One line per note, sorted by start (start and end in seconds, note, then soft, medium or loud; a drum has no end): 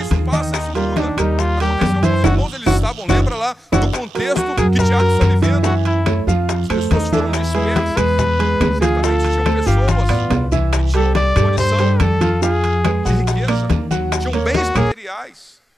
0.00 0.25 F3 medium
0.00 0.25 F4 medium
0.00 0.25 G#4 medium
0.11 1.11 D#2 medium
0.11 high bongo soft
0.11 low bongo medium
0.11 high conga medium
0.11 high timbale medium
0.11 short guiro medium
0.11 maracas soft
0.32 0.67 D#3 medium
0.32 0.67 D#4 medium
0.32 0.68 D#5 medium
0.32 high conga medium
0.32 short guiro medium
0.32 maracas medium
0.54 0.74 D#4 medium
0.54 high bongo medium
0.54 high conga soft
0.54 high timbale medium
0.54 long guiro medium
0.54 claves medium
0.54 maracas medium
0.75 0.93 G3 medium
0.75 0.95 F4 medium
0.75 0.93 G4 medium
0.75 0.93 A#4 medium
0.75 high conga soft
0.75 high timbale medium
0.75 maracas soft
0.96 1.14 D#3 medium
0.96 1.20 D4 medium
0.96 1.14 D#4 medium
0.96 1.14 D#5 medium
0.96 high bongo medium
0.96 high conga medium
0.96 high timbale medium
0.96 short guiro medium
0.96 maracas soft
1.17 1.77 D#2 medium
1.17 1.53 G3 medium
1.17 1.41 D#4 medium
1.17 1.53 G4 medium
1.17 1.53 A#4 medium
1.17 high bongo soft
1.17 high conga soft
1.17 high timbale medium
1.17 short guiro medium
1.17 claves medium
1.17 maracas medium
1.39 1.61 F4 medium
1.39 high bongo medium
1.39 high conga soft
1.39 long guiro medium
1.39 maracas medium
1.60 1.95 G3 medium
1.60 1.96 G4 medium
1.60 2.06 G4 medium
1.60 1.96 A#4 medium
1.60 high bongo soft
1.60 high conga soft
1.60 high timbale medium
1.60 maracas soft
1.81 2.21 F#2 medium
1.81 high bongo soft
1.81 low bongo medium
1.81 high conga medium
1.81 high timbale medium
1.81 low timbale medium
1.81 short guiro medium
1.81 claves medium
1.81 maracas soft
2.03 2.20 E3 medium
2.03 2.20 E4 medium
2.03 2.24 C5 medium
2.03 2.20 E5 medium
2.03 high conga medium
2.03 high timbale medium
2.03 short guiro medium
2.03 maracas medium
2.24 2.40 F#1 medium
2.24 2.38 D4 medium
2.24 2.38 E4 loud
2.24 2.38 F#4 medium
2.24 2.35 F#4 medium
2.24 low bongo medium
2.24 high conga medium
2.24 high timbale medium
2.24 long guiro medium
2.24 claves medium
2.24 maracas medium
2.66 2.82 F#1 medium
2.66 2.80 D4 medium
2.66 2.80 E4 medium
2.66 2.80 F#4 medium
2.66 2.77 F#4 medium
2.66 low bongo medium
2.66 high conga medium
2.66 high timbale medium
2.66 long guiro medium
2.66 claves medium
2.66 maracas medium
3.08 3.24 F#1 medium
3.08 3.23 D4 medium
3.08 3.23 E4 medium
3.08 3.19 F#4 medium
3.08 3.23 F#4 medium
3.08 low bongo medium
3.08 high conga medium
3.08 high timbale medium
3.08 long guiro medium
3.08 claves medium
3.08 maracas medium
3.72 3.88 F#1 medium
3.72 3.86 D4 medium
3.72 3.86 E4 medium
3.72 3.86 F#4 medium
3.72 3.83 F#4 medium
3.72 low bongo medium
3.72 high conga medium
3.72 high timbale medium
3.72 long guiro loud
3.72 claves medium
3.72 maracas medium
3.93 high bongo medium
3.93 high timbale medium
3.93 long guiro medium
3.93 claves medium
3.93 maracas medium
4.14 4.50 F#3 medium
4.14 4.50 F#4 medium
4.14 4.50 A#4 medium
4.14 high conga soft
4.14 high timbale medium
4.14 maracas soft
4.36 4.56 F#4 medium
4.36 high bongo medium
4.36 high conga loud
4.36 high timbale medium
4.36 short guiro medium
4.36 maracas soft
4.57 5.17 F#2 medium
4.57 4.92 F#3 medium
4.57 4.92 F#4 medium
4.57 4.68 G#4 medium
4.57 4.93 A#4 medium
4.57 high bongo soft
4.57 high conga soft
4.57 low conga medium
4.57 high timbale medium
4.57 short guiro medium
4.57 claves medium
4.57 maracas medium
4.79 5.39 A#4 loud
4.79 high bongo medium
4.79 high conga soft
4.79 low conga medium
4.79 long guiro medium
4.79 maracas medium
5.00 5.35 F#3 medium
5.00 5.35 F#4 medium
5.00 5.35 A#4 medium
5.00 high bongo soft
5.00 high conga soft
5.00 high timbale medium
5.00 maracas soft
5.21 6.21 F#2 medium
5.21 high bongo soft
5.21 low bongo medium
5.21 high conga medium
5.21 high timbale medium
5.21 short guiro medium
5.21 claves medium
5.21 maracas soft
5.42 5.60 E3 medium
5.42 5.60 E4 medium
5.42 5.60 E5 medium
5.42 high conga medium
5.42 high timbale medium
5.42 short guiro medium
5.42 maracas medium
5.63 5.98 E3 medium
5.63 5.98 E4 medium
5.63 5.74 F#4 medium
5.63 5.98 E5 medium
5.63 high bongo medium
5.63 long guiro medium
5.63 maracas medium
5.85 6.25 E4 medium
5.85 high conga soft
5.85 high timbale medium
5.85 maracas soft
6.06 6.23 A3 medium
6.06 6.24 A4 medium
6.06 6.24 C#5 medium
6.06 high bongo medium
6.06 high conga loud
6.06 high timbale medium
6.06 short guiro medium
6.06 claves medium
6.06 maracas soft
6.27 6.67 F2 medium
6.27 6.62 F3 medium
6.27 6.63 F4 medium
6.27 6.63 F5 medium
6.27 high bongo soft
6.27 short guiro medium
6.27 maracas medium
6.49 high bongo medium
6.49 high conga soft
6.49 high timbale medium
6.49 long guiro medium
6.49 maracas medium
6.70 6.90 F2 medium
6.70 7.05 A3 medium
6.70 7.05 A4 medium
6.70 7.05 C5 medium
6.70 high bongo soft
6.70 high conga soft
6.70 high timbale medium
6.70 claves medium
6.70 maracas soft
6.91 7.91 E2 medium
6.91 7.14 D#4 medium
6.91 high bongo soft
6.91 low bongo medium
6.91 high conga medium
6.91 high timbale medium
6.91 short guiro medium
6.91 maracas soft
7.12 7.47 E3 medium
7.12 7.27 D4 medium
7.12 7.47 E4 medium
7.12 7.47 E5 medium
7.12 high conga medium
7.12 short guiro medium
7.12 maracas medium
7.27 7.36 D#4 medium
7.33 7.99 E4 loud
7.33 high bongo medium
7.33 high conga soft
7.33 high timbale medium
7.33 long guiro medium
7.33 claves medium
7.33 maracas medium
7.54 7.89 G#3 medium
7.54 7.90 G#4 medium
7.54 7.90 B4 medium
7.54 high conga soft
7.54 high timbale medium
7.54 maracas soft
7.76 high bongo medium
7.76 high conga medium
7.76 high timbale medium
7.76 short guiro medium
7.76 maracas soft
7.97 8.57 E2 medium
7.97 8.32 G#3 medium
7.97 8.32 G#4 medium
7.97 8.80 B4 loud
7.97 8.33 B4 medium
7.97 high bongo soft
7.97 high conga soft
7.97 low conga medium
7.97 high timbale medium
7.97 short guiro medium
7.97 claves medium
7.97 maracas medium
8.18 high bongo medium
8.18 high conga soft
8.18 low conga medium
8.18 long guiro medium
8.18 maracas medium
8.39 8.74 G#3 medium
8.39 8.74 G#4 medium
8.39 8.75 B4 medium
8.39 high bongo soft
8.39 high conga soft
8.39 high timbale medium
8.39 maracas soft
8.60 9.61 D2 medium
8.60 high bongo soft
8.60 low bongo medium
8.60 high conga medium
8.60 high timbale medium
8.60 low timbale medium
8.60 short guiro medium
8.60 claves medium
8.60 maracas soft
8.81 8.99 F3 medium
8.81 8.99 F4 medium
8.81 9.04 G#4 medium
8.81 9.00 F5 medium
8.81 high conga medium
8.81 high timbale medium
8.81 short guiro medium
8.81 maracas medium
9.03 9.38 F3 medium
9.03 9.38 F4 medium
9.03 9.68 A4 loud
9.03 9.38 F5 medium
9.03 high bongo medium
9.03 high conga soft
9.03 long guiro medium
9.03 maracas medium
9.25 high conga soft
9.25 high timbale medium
9.25 maracas soft
9.45 9.63 A3 medium
9.45 9.63 A4 medium
9.45 9.63 C5 medium
9.45 high bongo medium
9.45 high conga loud
9.45 high timbale medium
9.45 short guiro medium
9.45 claves medium
9.45 maracas soft
9.66 10.06 G1 medium
9.66 10.02 F3 medium
9.66 10.02 F4 medium
9.66 9.90 G4 medium
9.66 10.02 F5 medium
9.66 high bongo soft
9.66 short guiro medium
9.66 maracas medium
9.88 10.52 F4 medium
9.88 high bongo medium
9.88 high conga medium
9.88 high timbale medium
9.88 long guiro medium
9.88 maracas medium
10.09 10.29 A1 medium
10.09 10.44 B3 medium
10.09 10.44 B4 medium
10.09 10.45 D5 medium
10.09 high bongo soft
10.09 low conga medium
10.09 high timbale medium
10.09 claves medium
10.09 maracas soft
10.30 11.30 C2 medium
10.30 high bongo soft
10.30 low bongo medium
10.30 low conga medium
10.30 high timbale medium
10.30 low timbale medium
10.30 short guiro medium
10.30 maracas soft
10.52 10.87 E3 medium
10.52 10.87 E4 medium
10.52 10.87 E5 medium
10.52 low conga medium
10.52 short guiro medium
10.52 maracas medium
10.73 high bongo medium
10.73 high conga soft
10.73 high timbale medium
10.73 long guiro medium
10.73 claves medium
10.73 maracas medium
10.94 11.29 G3 medium
10.94 11.29 G4 medium
10.94 11.29 A4 medium
10.94 11.15 A4 medium
10.94 high conga soft
10.94 high timbale medium
10.94 maracas soft
11.15 11.55 D5 loud
11.15 high bongo medium
11.15 high conga loud
11.15 high timbale medium
11.15 short guiro medium
11.15 maracas soft
11.36 11.96 G2 medium
11.36 11.71 G3 medium
11.36 11.71 G4 medium
11.36 11.72 A4 medium
11.36 high bongo soft
11.36 high conga soft
11.36 low conga medium
11.36 high timbale medium
11.36 short guiro medium
11.36 claves medium
11.36 maracas medium
11.57 12.02 C5 loud
11.57 high bongo medium
11.57 high conga soft
11.57 low conga medium
11.57 long guiro medium
11.57 maracas medium
11.78 12.14 G3 medium
11.78 12.14 G4 medium
11.78 12.14 A4 medium
11.78 high bongo soft
11.78 high conga soft
11.78 high timbale medium
11.78 maracas soft
12.00 13.00 F2 medium
12.00 12.42 A4 medium
12.00 high bongo soft
12.00 low bongo medium
12.00 high conga medium
12.00 high timbale medium
12.00 short guiro medium
12.00 claves medium
12.00 maracas soft
12.21 12.38 F3 medium
12.21 12.39 F4 medium
12.21 12.39 F5 medium
12.21 high conga medium
12.21 high timbale medium
12.21 short guiro medium
12.21 maracas medium
12.42 12.77 F3 medium
12.42 12.77 F4 medium
12.42 13.23 G#4 medium
12.42 12.77 F5 medium
12.42 high bongo medium
12.42 high conga soft
12.42 long guiro medium
12.42 maracas medium
12.64 high conga soft
12.64 high timbale medium
12.64 maracas soft
12.84 13.02 G#3 medium
12.84 13.02 G#4 medium
12.84 13.02 B4 medium
12.84 high bongo medium
12.84 high conga medium
12.84 high timbale medium
12.84 short guiro medium
12.84 claves medium
12.84 maracas soft
13.05 13.65 A#1 medium
13.05 13.40 F#3 medium
13.05 13.40 F#4 medium
13.05 13.40 F#5 medium
13.05 high bongo soft
13.05 short guiro medium
13.05 maracas medium
13.27 high bongo medium
13.27 high conga soft
13.27 high timbale medium
13.27 long guiro medium
13.27 maracas medium
13.48 13.83 A#3 medium
13.48 13.83 A#4 medium
13.48 13.83 D5 medium
13.48 high bongo soft
13.48 high conga soft
13.48 high timbale medium
13.48 claves medium
13.48 maracas soft
13.69 14.69 D#2 medium
13.69 high bongo soft
13.69 low bongo medium
13.69 high conga medium
13.69 high timbale medium
13.69 short guiro medium
13.69 maracas soft
13.91 14.25 F#3 medium
13.91 14.26 F#4 medium
13.91 14.26 F#5 medium
13.91 high conga medium
13.91 short guiro medium
13.91 maracas medium
14.12 high bongo medium
14.12 high conga soft
14.12 high timbale medium
14.12 long guiro medium
14.12 claves medium
14.12 maracas medium
14.33 14.68 A#3 medium
14.33 14.68 A#4 medium
14.33 14.68 C#5 medium
14.33 high conga soft
14.33 high timbale medium
14.33 maracas soft
14.54 14.79 F#4 loud
14.54 high bongo medium
14.54 high conga loud
14.54 high timbale medium
14.54 short guiro medium
14.54 maracas soft
14.75 14.92 A#1 medium
14.75 14.92 A#3 medium
14.75 14.92 G#4 loud
14.75 14.92 A#4 medium
14.75 14.92 C#5 medium
14.75 high bongo soft
14.75 high conga soft
14.75 low conga medium
14.75 high timbale medium
14.75 short guiro medium
14.75 claves medium
14.75 maracas medium